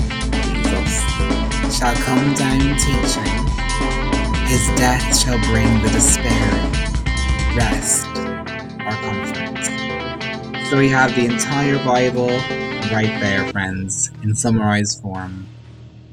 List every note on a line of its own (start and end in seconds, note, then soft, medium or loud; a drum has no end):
0.00 7.79 C3 medium
0.00 7.78 A3 medium
0.00 0.85 A4 medium
0.00 kick loud
0.00 open hi-hat medium
0.11 0.20 C4 medium
0.11 closed hi-hat soft
0.21 0.45 A1 medium
0.21 closed hi-hat medium
0.21 tambourine medium
0.33 0.43 A3 loud
0.33 snare soft
0.33 tambourine soft
0.43 0.66 G1 medium
0.43 0.49 G4 medium
0.43 closed hi-hat medium
0.43 tambourine soft
0.55 0.65 D4 medium
0.64 0.83 B1 loud
0.64 0.75 A3 medium
0.64 snare loud
0.64 closed hi-hat medium
0.64 tambourine medium
0.76 0.86 D4 medium
0.76 tambourine soft
0.86 1.49 A1 loud
0.86 0.97 A3 medium
0.86 7.80 B5 medium
0.86 kick loud
0.86 closed hi-hat medium
0.86 tambourine soft
0.98 1.29 C4 medium
0.98 closed hi-hat soft
1.08 kick medium
1.08 closed hi-hat medium
1.08 tambourine medium
1.20 1.36 A3 medium
1.20 1.36 C4 medium
1.20 1.36 G4 medium
1.20 1.36 B4 medium
1.20 kick medium
1.20 tambourine soft
1.30 1.41 E4 medium
1.30 snare loud
1.30 closed hi-hat medium
1.30 tambourine soft
1.42 snare soft
1.51 1.70 G1 medium
1.51 1.62 A3 loud
1.51 closed hi-hat medium
1.51 tambourine medium
1.63 snare medium
1.63 tambourine soft
1.73 2.03 E1 medium
1.73 closed hi-hat medium
1.73 tambourine soft
1.85 2.27 C4 medium
1.95 snare soft
1.95 closed hi-hat medium
1.95 tambourine medium
2.07 2.91 A3 loud
2.07 2.91 C4 medium
2.07 2.91 G4 medium
2.07 2.91 C5 loud
2.07 tambourine soft
2.17 snare loud
2.17 closed hi-hat medium
2.17 tambourine soft
2.28 2.34 D4 loud
2.38 2.48 A3 loud
2.38 closed hi-hat medium
2.38 tambourine medium
2.50 3.12 E1 medium
2.50 tambourine soft
2.60 2.71 A3 medium
2.60 kick loud
2.60 closed hi-hat loud
2.60 tambourine soft
2.72 3.03 C4 medium
2.82 kick loud
2.82 closed hi-hat medium
2.82 tambourine medium
2.93 3.10 A3 medium
2.93 3.10 C4 medium
2.93 3.10 G4 medium
2.93 3.10 B4 medium
2.93 kick medium
2.93 tambourine soft
3.03 3.15 E4 medium
3.03 snare loud
3.03 closed hi-hat medium
3.03 tambourine soft
3.16 snare soft
3.25 3.49 G1 medium
3.25 3.36 A3 loud
3.25 snare soft
3.25 closed hi-hat medium
3.25 tambourine medium
3.37 tambourine soft
3.47 4.10 E1 medium
3.47 kick loud
3.47 open hi-hat medium
3.47 tambourine soft
3.59 4.01 C4 medium
3.59 closed hi-hat soft
3.69 closed hi-hat medium
3.69 tambourine medium
3.80 4.65 A3 loud
3.80 4.65 C4 medium
3.80 4.65 G4 medium
3.80 4.65 C5 loud
3.80 snare soft
3.80 tambourine soft
3.91 closed hi-hat medium
3.91 tambourine soft
4.03 4.08 D4 loud
4.12 4.97 A1 loud
4.12 4.23 A3 loud
4.12 snare loud
4.12 closed hi-hat medium
4.12 tambourine medium
4.24 tambourine soft
4.34 4.45 A3 medium
4.34 kick loud
4.34 closed hi-hat medium
4.34 tambourine soft
4.46 4.77 C4 medium
4.46 closed hi-hat soft
4.56 kick medium
4.56 closed hi-hat medium
4.56 tambourine medium
4.67 4.84 A3 medium
4.67 4.84 C4 medium
4.67 4.84 G4 medium
4.67 4.84 B4 medium
4.67 kick loud
4.67 tambourine soft
4.77 4.89 E4 medium
4.77 snare loud
4.77 closed hi-hat medium
4.77 tambourine soft
4.90 snare soft
4.99 5.45 G1 medium
4.99 5.10 A3 loud
4.99 closed hi-hat medium
4.99 tambourine medium
5.11 snare soft
5.11 tambourine soft
5.21 closed hi-hat medium
5.21 tambourine soft
5.33 5.75 C4 medium
5.42 5.84 C2 medium
5.42 snare soft
5.42 closed hi-hat medium
5.42 tambourine medium
5.54 6.39 A3 medium
5.54 6.39 C4 medium
5.54 6.39 G4 medium
5.54 6.39 C5 loud
5.54 tambourine soft
5.65 snare loud
5.65 closed hi-hat medium
5.65 tambourine soft
5.76 5.82 D4 loud
5.87 6.71 A1 medium
5.87 5.96 A3 loud
5.87 snare medium
5.87 closed hi-hat medium
5.87 tambourine medium
5.93 snare medium
5.93 closed hi-hat medium
5.98 snare loud
5.98 closed hi-hat medium
5.98 tambourine soft
6.04 snare medium
6.04 closed hi-hat medium
6.08 6.19 A3 medium
6.08 kick loud
6.08 closed hi-hat loud
6.08 tambourine soft
6.20 6.51 C4 medium
6.30 snare medium
6.30 closed hi-hat medium
6.30 tambourine medium
6.35 snare medium
6.35 closed hi-hat medium
6.41 6.58 A3 medium
6.41 6.58 C4 medium
6.41 6.58 G4 medium
6.41 6.58 B4 medium
6.41 snare medium
6.41 closed hi-hat medium
6.41 tambourine soft
6.46 snare medium
6.46 closed hi-hat medium
6.51 6.63 E4 medium
6.51 snare loud
6.51 closed hi-hat medium
6.51 tambourine soft
6.64 snare medium
6.73 6.92 G1 medium
6.73 6.84 A3 loud
6.73 kick loud
6.73 closed hi-hat medium
6.73 tambourine medium
6.85 closed hi-hat soft
6.85 tambourine soft
6.95 kick medium
6.95 closed hi-hat medium
6.95 tambourine soft
7.06 7.49 C4 medium
7.06 kick loud
7.06 closed hi-hat medium
7.17 7.57 C2 loud
7.17 closed hi-hat soft
7.17 tambourine medium
7.28 kick medium
7.28 closed hi-hat medium
7.28 tambourine soft
7.39 kick medium
7.39 closed hi-hat medium
7.39 tambourine soft
7.50 7.56 D4 loud
7.50 closed hi-hat soft
7.60 7.79 E1 medium
7.60 7.70 A3 loud
7.60 kick medium
7.60 closed hi-hat medium
7.60 tambourine medium
7.72 snare loud
7.72 closed hi-hat medium
7.72 tambourine soft
7.82 13.52 C3 medium
7.82 13.52 A3 medium
7.82 7.93 A3 medium
7.82 13.52 G4 medium
7.82 tambourine soft
7.94 8.25 C4 medium
8.04 tambourine medium
8.15 8.31 A3 medium
8.15 8.31 C4 medium
8.15 8.31 G4 medium
8.15 8.31 B4 medium
8.15 tambourine soft
8.26 8.37 E4 medium
8.26 tambourine soft
8.47 8.57 A3 medium
8.47 tambourine medium
8.59 tambourine soft
8.69 tambourine soft
8.80 9.23 C4 medium
8.91 tambourine medium
9.02 9.87 A3 medium
9.02 9.87 C4 medium
9.02 9.87 G4 medium
9.02 9.87 C5 medium
9.02 tambourine soft
9.13 tambourine soft
9.24 9.29 D4 medium
9.34 9.44 A3 medium
9.34 tambourine medium
9.46 tambourine soft
9.56 9.67 A3 medium
9.56 tambourine soft
9.67 9.99 C4 medium
9.78 tambourine medium
9.89 10.05 A3 medium
9.89 10.05 C4 medium
9.89 10.05 G4 medium
9.89 10.05 B4 medium
9.89 tambourine soft
10.00 10.11 E4 medium
10.00 tambourine soft
10.21 10.31 A3 medium
10.21 tambourine medium
10.33 tambourine soft
10.43 tambourine soft
10.55 10.97 C4 medium
10.65 tambourine medium
10.76 11.61 A3 medium
10.76 11.61 C4 medium
10.76 11.61 G4 medium
10.76 11.61 C5 loud
10.76 tambourine soft
10.86 tambourine soft
10.98 11.03 D4 medium
11.08 11.18 A3 medium
11.08 tambourine medium
11.20 tambourine soft
11.30 11.41 A3 medium
11.30 tambourine soft
11.42 11.73 C4 medium
11.52 tambourine medium
11.63 11.79 A3 medium
11.63 11.79 C4 medium
11.63 11.79 G4 medium
11.63 11.79 B4 medium
11.63 tambourine soft
11.74 11.85 E4 medium
11.74 tambourine soft
11.95 12.05 A3 medium
11.95 tambourine medium
12.07 tambourine soft
12.17 tambourine soft
12.29 12.71 C4 medium
12.39 tambourine medium
12.50 13.34 A3 medium
12.50 13.34 C4 medium
12.50 13.34 G4 medium
12.50 13.34 C5 medium
12.50 tambourine soft
12.60 tambourine soft
12.72 12.77 D4 medium
12.82 12.92 A3 loud
12.82 tambourine medium
12.94 tambourine soft
13.04 13.14 A3 medium
13.04 tambourine soft
13.16 13.46 C4 medium
13.26 tambourine medium
13.37 13.52 A3 medium
13.37 13.52 C4 medium
13.37 13.52 G4 medium
13.37 13.52 B4 medium
13.37 tambourine soft
13.47 13.52 E4 medium
13.47 tambourine soft